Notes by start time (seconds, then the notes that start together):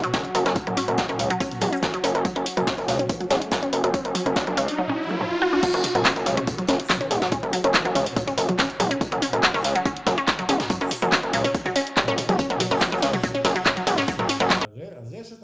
Already playing: F#3 F#4
0.04 F#3, closed hi-hat
0.14 F#1 C#4, kick, snare, closed hi-hat
0.25 closed hi-hat
0.34 F#1 F#3, closed hi-hat, open hi-hat
0.46 F#1 C#4, snare, closed hi-hat
0.55 kick, closed hi-hat
0.67 F#1 F#3, closed hi-hat
0.77 C#4, closed hi-hat, open hi-hat
0.88 F#1, closed hi-hat
0.97 F#3, kick, snare, closed hi-hat
1.09 F#1 C#4, closed hi-hat
1.19 C#2, closed hi-hat, open hi-hat
1.30 F#3, closed hi-hat
1.40 C#4, kick, closed hi-hat
1.51 closed hi-hat
1.61 E1 F#3, closed hi-hat, open hi-hat
1.73 C#4, closed hi-hat
1.83 F#1, kick, snare, closed hi-hat
1.94 F#3, closed hi-hat
2.04 F#1 C#4, closed hi-hat, open hi-hat
2.15 F#1, closed hi-hat
2.25 F#3, kick, closed hi-hat, riser
2.36 F#1 C#4, closed hi-hat
2.46 closed hi-hat, open hi-hat
2.57 F#1 F#3, closed hi-hat
2.67 C#4, kick, snare, closed hi-hat
2.78 F#1, closed hi-hat
2.88 C#2 F#3, snare, closed hi-hat, open hi-hat
2.99 C#4, closed hi-hat
3.09 kick, closed hi-hat
3.20 F#3, closed hi-hat
3.30 E1 C#4, kick, snare, closed hi-hat, open hi-hat
3.42 closed hi-hat
3.51 F#1 F#3, kick, snare, closed hi-hat
3.63 C#4, closed hi-hat
3.73 F#1, open hi-hat
3.84 F#1 F#3, closed hi-hat
3.94 C#4, kick, closed hi-hat
4.05 F#1, closed hi-hat
4.15 F#3, closed hi-hat, open hi-hat
4.26 F#1 C#4, closed hi-hat
4.36 kick, snare, closed hi-hat
4.47 F#1 F#3, closed hi-hat
4.57 C#2 C#4, closed hi-hat, open hi-hat
4.68 open hi-hat
4.78 F#3
4.89 C#4
5.11 F#3
5.21 F#3
5.42 F#4
5.53 D4
5.63 F#3, kick, closed hi-hat, mid tom, crash
5.74 F#1 C#4, closed hi-hat
5.84 closed hi-hat, mid tom, open hi-hat
5.95 F#1 F#3, closed hi-hat
6.05 C#4, kick, snare, clap, closed hi-hat
6.16 F#1, closed hi-hat, mid tom
6.26 C#2 F#3, snare, closed hi-hat, open hi-hat
6.37 C#4, closed hi-hat, mid tom
6.47 kick, closed hi-hat
6.58 F#3, closed hi-hat
6.67 F#1 C#4, kick, snare, closed hi-hat, mid tom, open hi-hat
6.80 closed hi-hat
6.90 F#3, kick, snare, clap, closed hi-hat, mid tom
7.01 C#4, closed hi-hat
7.11 E1, closed hi-hat, open hi-hat
7.22 F#3, snare, closed hi-hat, mid tom
7.31 C#4, kick, closed hi-hat
7.43 F#1, closed hi-hat, mid tom
7.53 F#3, closed hi-hat, open hi-hat
7.64 F#1 C#4, closed hi-hat
7.74 kick, snare, clap, closed hi-hat, mid tom
7.85 F#1 F#3, closed hi-hat
7.95 C#2 C#4, closed hi-hat, mid tom, open hi-hat
8.06 open hi-hat
8.16 F#3, kick, closed hi-hat
8.28 C#4, closed hi-hat, mid tom
8.38 F#1, closed hi-hat, open hi-hat
8.49 F#3, closed hi-hat, mid tom
8.59 C#4, kick, snare, clap, closed hi-hat
8.70 closed hi-hat
8.80 E1 F#3, closed hi-hat, mid tom, open hi-hat
8.91 C#4, closed hi-hat
9.01 kick, closed hi-hat, mid tom
9.12 F#1 F#3, closed hi-hat
9.22 C#4, closed hi-hat, open hi-hat
9.33 F#1, closed hi-hat, mid tom
9.43 F#3, kick, snare, clap, closed hi-hat
9.54 F#1 C#4, closed hi-hat, mid tom
9.64 C#2, snare, closed hi-hat, open hi-hat
9.75 F#3, closed hi-hat
9.85 C#4, kick, closed hi-hat, mid tom
9.97 closed hi-hat
10.06 F#1 F#3, kick, snare, closed hi-hat, mid tom, open hi-hat
10.18 C#4, closed hi-hat
10.27 kick, snare, clap, closed hi-hat
10.39 F#3, closed hi-hat, mid tom
10.49 E1 C#4, closed hi-hat, open hi-hat
10.60 snare, closed hi-hat, mid tom
10.70 F#3, kick, closed hi-hat
10.81 F#1 C#4, closed hi-hat
10.91 closed hi-hat, mid tom, open hi-hat
11.02 F#1 F#3, closed hi-hat
11.12 C#4, kick, snare, clap, closed hi-hat, mid tom
11.23 F#1, closed hi-hat
11.33 C#2 F#3, closed hi-hat, open hi-hat
11.44 C#4, mid tom, open hi-hat
11.54 kick, closed hi-hat
11.65 F#3, closed hi-hat, mid tom
11.76 C#4, closed hi-hat, open hi-hat
11.87 closed hi-hat
11.96 G3, kick, snare, clap, closed hi-hat, mid tom
12.08 F#1 C#4, closed hi-hat
12.17 closed hi-hat, mid tom, open hi-hat
12.29 E1 F#3, closed hi-hat
12.39 C#4, kick, closed hi-hat, mid tom
12.50 F#1 F#3, closed hi-hat
12.60 F#3, closed hi-hat, mid tom, open hi-hat, ride
12.71 F#1 C#4, closed hi-hat
12.81 F#3, kick, snare, clap, closed hi-hat
12.92 F#1 F#3, closed hi-hat, mid tom
13.02 C#2 C#4, snare, closed hi-hat, open hi-hat, ride
13.13 F#3, closed hi-hat, mid tom
13.23 F#3, kick, closed hi-hat
13.35 C#4, closed hi-hat
13.44 F#1 F#3, kick, snare, closed hi-hat, mid tom, open hi-hat, ride
13.56 F#3, closed hi-hat
13.65 C#4, kick, snare, clap, closed hi-hat, mid tom
13.77 F#3, closed hi-hat
13.87 E1 F#3, closed hi-hat, open hi-hat, ride
13.97 C#4, snare, closed hi-hat, mid tom
14.08 F#3, kick, closed hi-hat
14.19 F#1 F#3, closed hi-hat, mid tom
14.29 C#4, closed hi-hat, open hi-hat, ride
14.40 F#1 F#3, closed hi-hat
14.50 F#3, kick, snare, clap, closed hi-hat, mid tom
14.61 F#1 C#4, closed hi-hat